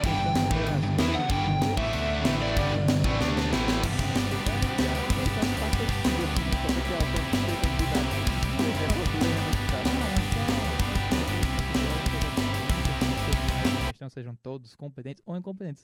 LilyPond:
<<
  \new Staff \with { instrumentName = "Overdriven electric guitar" } { \time 4/4 \key g \major \tempo 4 = 190 g''2. r8 fis''8 | g''4. e''2 d''8~ | d''2~ d''8 r4. | r1 |
r1 | r1 | r1 | r1 |
r1 | r1 | r1 | }
  \new Staff \with { instrumentName = "Distorted electric guitar" } { \time 4/4 \key g \major <g, d g>8 <g, d>8 <g, d>8 <a, e a>8 <g, d>8 <g, d>8 <e b e'>8 r8 | <g, d g>8 <g, d>8 <g, d>8 <a, e a>8 <d a d'>4 <a, e a>4 | <g, d g>8 <g, d>8 <g, d>8 <a, e a>8 <d a d'>4 <a, e a>4 | <g, d g b d' g'>8 <g, d g b d' g'>8 <g, d g b d' g'>8 <g, d g b d' g'>8 <g, d g b d' g'>8 <g, d g b d' g'>8 <g, d g b d' g'>8 <g, d g b d' g'>8 |
<g, d g b d' g'>8 <g, d g b d' g'>8 <g, d g b d' g'>8 <g, d g b d' g'>8 <g, d g b d' g'>8 <g, d g b d' g'>8 <g, d g b d' g'>8 <g, d g b d' g'>8 | <c g c' e' g'>8 <c g c' e' g'>8 <c g c' e' g'>8 <c g c' e' g'>8 <c g c' e' g'>8 <c g c' e' g'>8 <c g c' e' g'>8 <c g c' e' g'>8 | <c g c' e' g'>8 <c g c' e' g'>8 <c g c' e' g'>8 <c g c' e' g'>8 <c g c' e' g'>8 <c g c' e' g'>8 <c g c' e' g'>8 <c g c' e' g'>8 | <g, d g b d' g'>8 <g, d g b d' g'>8 <g, d g b d' g'>8 <g, d g b d' g'>8 <g, d g b d' g'>8 <g, d g b d' g'>8 <g, d g b d' g'>8 <g, d g b d' g'>8 |
<g, d g b d' g'>8 <g, d g b d' g'>8 <g, d g b d' g'>8 <g, d g b d' g'>8 <g, d g b d' g'>8 <g, d g b d' g'>8 <g, d g b d' g'>8 <g, d g b d' g'>8 | <c g c' e' g'>8 <c g c' e' g'>8 <c g c' e' g'>8 <c g c' e' g'>8 <c g c' e' g'>8 <c g c' e' g'>8 <c g c' e' g'>8 <c g c' e' g'>8 | <c g c' e' g'>8 <c g c' e' g'>8 <c g c' e' g'>8 <c g c' e' g'>8 <c g c' e' g'>8 <c g c' e' g'>8 <c g c' e' g'>8 <c g c' e' g'>8 | }
  \new Staff \with { instrumentName = "Distorted electric guitar" } { \clef bass \time 4/4 \key g \major <g, d g>8 <g, d>8 <g, d>8 <a, e a>8 <g, d>8 <g, d>8 <e b e'>8 r8 | <g, d g>8 <g, d>8 <g, d>8 <a, e a>8 <d a d'>4 <a, e a>4 | <g, d g>8 <g, d>8 <g, d>8 <a, e a>8 <d a d'>4 <a, e a>4 | r1 |
r1 | r1 | r1 | r1 |
r1 | r1 | r1 | }
  \new Staff \with { instrumentName = "Picked electric bass" } { \clef bass \time 4/4 \key g \major g,,8 g,,8 g,,8 a,,8 g,,8 g,,8 e,8 r8 | g,,8 g,,8 g,,8 a,,8 d,4 a,,4 | g,,8 g,,8 g,,8 a,,8 d,4 a,,4 | g,,8 g,,8 g,,4 g,,4 d,4 |
g,,8 g,,8 g,,8 d,8 g,,8 g,,8 d,8 d,8 | c,8 c,8 c,4 c,4 g,,4 | c,8 c,8 c,8 g,,8 c,8 c,8 g,8 fis,,8 | g,,8 g,,8 g,,4 g,,4 d,4 |
g,,8 g,,8 g,,8 d,8 g,,8 g,,8 d,8 g,,8 | c,8 c,8 c,4 c,4 g,,4 | c,8 c,8 c,8 g,,8 c,8 c,8 g,8 c,8 | }
  \new DrumStaff \with { instrumentName = "Drums" } \drummode { \time 4/4 <cymc bd>4 <cymc sn>8 bd8 cymc4 <cymc sn>4 | <cymc bd>4 <cymc sn>8 bd8 cymc4 <cymc sn>4 | <cymc bd>4 <cymc sn>8 bd8 sn8 sn8 sn8 sn8 | <cymc bd>8 <hho bd>8 <hho sn>8 hho8 <hho bd>8 <hho bd>8 <hho sn>8 hho8 |
<hho bd>8 <hho bd>8 <hho sn>8 hho8 <hho bd>8 <hho bd>8 <hho sn>8 hho8 | <hho bd>8 <hho bd>8 <hho sn>8 hho8 <hho bd>8 <hho bd>8 <hho sn>8 hho8 | <hho bd>8 <hho bd>8 <hho sn>8 hho8 <hho bd>8 <hho bd>8 <hho sn>8 hho8 | <hho bd>8 <hho bd>8 <hho sn>8 hho8 <hho bd>8 <hho bd>8 <hho sn>8 hho8 |
<hho bd>8 <hho bd>8 <hho sn>8 hho8 <hho bd>8 <hho bd>8 <hho sn>8 hho8 | <hho bd>8 <hho bd>8 <hho sn>8 hho8 <hho bd>8 <hho bd>8 <hho sn>8 hho8 | <hho bd>8 <hho bd>8 <hho sn>8 hho8 <hho bd>8 <hho bd>8 <hho sn>8 hho8 | }
>>